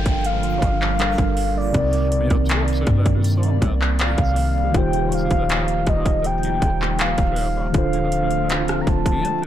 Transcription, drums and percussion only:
0.06 kick loud
0.06 closed hi-hat medium
0.24 closed hi-hat medium
0.43 closed hi-hat soft
0.62 kick medium
0.62 closed hi-hat medium
0.82 clap medium
0.99 clap loud
0.99 closed hi-hat medium
1.18 kick medium
1.18 closed hi-hat soft
1.37 open hi-hat medium
1.74 kick loud
1.74 closed hi-hat medium
1.93 closed hi-hat soft
2.12 closed hi-hat medium
2.30 kick medium
2.30 closed hi-hat soft
2.49 clap loud
2.49 closed hi-hat medium
2.68 closed hi-hat soft
2.87 kick loud
2.87 closed hi-hat soft
3.06 kick loud
3.06 closed hi-hat medium
3.24 closed hi-hat medium
3.43 closed hi-hat medium
3.62 kick medium
3.62 closed hi-hat medium
3.82 clap medium
3.99 clap loud
3.99 closed hi-hat medium
4.18 kick medium
4.18 closed hi-hat soft
4.36 open hi-hat medium
4.74 kick loud
4.74 closed hi-hat medium
4.93 closed hi-hat soft
5.12 closed hi-hat medium
5.31 kick medium
5.31 closed hi-hat soft
5.49 clap loud
5.49 closed hi-hat medium
5.68 closed hi-hat soft
5.87 kick loud
5.87 closed hi-hat soft
6.06 kick loud
6.06 closed hi-hat medium
6.24 closed hi-hat medium
6.43 closed hi-hat medium
6.62 kick medium
6.62 closed hi-hat medium
6.82 clap medium
6.99 clap loud
6.99 closed hi-hat medium
7.18 kick medium
7.18 closed hi-hat soft
7.36 open hi-hat medium
7.74 kick loud
7.74 closed hi-hat medium
7.93 closed hi-hat soft
8.12 closed hi-hat medium
8.31 closed hi-hat soft
8.49 clap loud
8.49 closed hi-hat medium
8.68 cross-stick medium
8.68 closed hi-hat soft
8.87 kick loud
8.87 closed hi-hat soft
9.06 kick loud
9.06 closed hi-hat medium
9.25 closed hi-hat medium

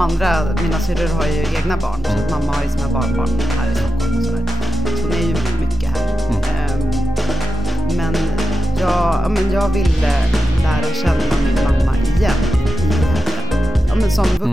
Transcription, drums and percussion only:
0.09 closed hi-hat soft
0.09 closed hi-hat medium
0.22 closed hi-hat soft
0.24 closed hi-hat soft
0.34 closed hi-hat medium
0.46 closed hi-hat soft
0.58 clap loud
0.58 closed hi-hat soft
0.58 closed hi-hat medium
0.71 snare soft
0.83 closed hi-hat medium
0.95 snare soft
0.95 closed hi-hat soft
1.06 closed hi-hat medium
1.06 closed hi-hat soft
1.20 snare soft
1.31 closed hi-hat medium
1.44 snare soft
1.44 closed hi-hat soft
1.55 clap loud
1.55 closed hi-hat medium
1.55 closed hi-hat soft
1.69 closed hi-hat soft
1.80 closed hi-hat medium
1.92 closed hi-hat soft
2.04 closed hi-hat medium
2.04 closed hi-hat soft
2.17 closed hi-hat soft
2.29 closed hi-hat medium
2.41 closed hi-hat soft
2.54 clap loud
2.54 closed hi-hat medium
2.54 closed hi-hat soft
2.66 closed hi-hat soft
2.78 closed hi-hat medium
2.90 closed hi-hat soft
3.01 closed hi-hat medium
3.01 closed hi-hat soft
3.15 closed hi-hat soft
3.26 closed hi-hat medium
3.39 snare soft
3.39 closed hi-hat soft
3.51 clap loud
3.51 closed hi-hat soft
3.51 open hi-hat medium
3.63 closed hi-hat soft
3.75 snare soft
3.75 closed hi-hat medium
3.88 closed hi-hat soft
4.00 closed hi-hat soft
4.00 closed hi-hat medium
4.12 closed hi-hat soft
4.24 closed hi-hat medium
4.37 closed hi-hat soft
4.48 clap medium
4.48 closed hi-hat soft
4.48 closed hi-hat medium
4.61 snare soft
4.61 closed hi-hat soft
4.72 closed hi-hat medium
4.85 snare soft
4.85 closed hi-hat soft
4.96 closed hi-hat medium
4.96 closed hi-hat soft
5.10 snare soft
5.10 closed hi-hat soft
5.22 closed hi-hat medium
5.34 snare soft
5.34 closed hi-hat soft
5.46 clap medium
5.46 closed hi-hat medium
5.46 closed hi-hat soft
5.59 closed hi-hat soft
5.70 closed hi-hat medium
5.83 closed hi-hat soft
5.95 closed hi-hat soft
5.95 closed hi-hat medium
6.07 closed hi-hat soft
6.18 closed hi-hat medium
6.32 closed hi-hat soft
6.43 clap medium
6.43 closed hi-hat medium
6.43 closed hi-hat soft
6.57 closed hi-hat soft
6.68 closed hi-hat medium
6.81 closed hi-hat soft
6.92 closed hi-hat medium
6.92 closed hi-hat soft
7.05 closed hi-hat soft
7.16 snare loud
7.16 closed hi-hat medium
7.29 snare loud
7.29 closed hi-hat medium
7.29 closed hi-hat soft
7.40 clap medium
7.40 closed hi-hat soft
7.40 open hi-hat medium
7.54 closed hi-hat soft
7.64 snare soft
7.64 closed hi-hat medium
7.78 closed hi-hat soft
7.89 closed hi-hat medium
7.89 closed hi-hat soft
8.02 closed hi-hat soft
8.14 snare medium
8.14 closed hi-hat medium
8.27 closed hi-hat soft
8.38 snare medium
8.38 clap medium
8.38 closed hi-hat medium
8.38 closed hi-hat soft
8.51 snare soft
8.51 closed hi-hat soft
8.63 closed hi-hat medium
8.76 snare soft
8.76 closed hi-hat soft
8.88 snare medium
8.88 closed hi-hat medium
8.88 closed hi-hat soft
9.00 closed hi-hat soft
9.12 closed hi-hat medium
9.25 closed hi-hat soft
9.37 clap medium
9.37 closed hi-hat medium
9.37 closed hi-hat soft
9.49 closed hi-hat soft
9.61 closed hi-hat medium
9.73 closed hi-hat soft
9.85 kick loud
9.85 closed hi-hat medium
9.85 closed hi-hat soft
9.85 crash medium
9.98 closed hi-hat soft
10.10 closed hi-hat medium
10.22 closed hi-hat soft
10.34 snare loud
10.34 clap loud
10.34 closed hi-hat medium
10.34 closed hi-hat soft
10.47 closed hi-hat soft
10.58 kick loud
10.58 closed hi-hat medium
10.71 closed hi-hat soft
10.83 closed hi-hat medium
10.83 closed hi-hat soft
10.96 closed hi-hat soft
11.07 kick loud
11.07 closed hi-hat medium
11.19 snare soft
11.19 closed hi-hat soft
11.31 snare loud
11.31 clap loud
11.31 closed hi-hat soft
11.31 open hi-hat medium
11.44 closed hi-hat soft
11.55 snare soft
11.55 closed hi-hat medium
11.69 kick loud
11.69 closed hi-hat soft
11.80 kick loud
11.80 closed hi-hat medium
11.80 closed hi-hat soft
11.93 closed hi-hat soft
12.04 closed hi-hat medium
12.17 kick medium
12.17 closed hi-hat soft
12.29 snare loud
12.29 clap loud
12.29 closed hi-hat medium
12.29 closed hi-hat soft
12.42 snare soft
12.42 closed hi-hat soft
12.53 kick loud
12.53 closed hi-hat medium
12.65 snare soft
12.65 closed hi-hat soft
12.77 closed hi-hat loud
12.77 closed hi-hat soft
12.90 snare medium
12.90 closed hi-hat soft
13.02 kick loud
13.02 closed hi-hat medium
13.15 snare medium
13.15 closed hi-hat soft
13.26 snare loud
13.26 clap loud
13.26 closed hi-hat medium
13.26 closed hi-hat soft
13.40 closed hi-hat soft
13.51 closed hi-hat medium
13.63 closed hi-hat soft
13.75 kick loud
13.75 closed hi-hat soft
13.75 closed hi-hat medium
13.87 closed hi-hat soft
14.00 closed hi-hat medium
14.12 closed hi-hat soft
14.24 snare loud
14.24 clap loud
14.24 closed hi-hat medium
14.24 closed hi-hat soft

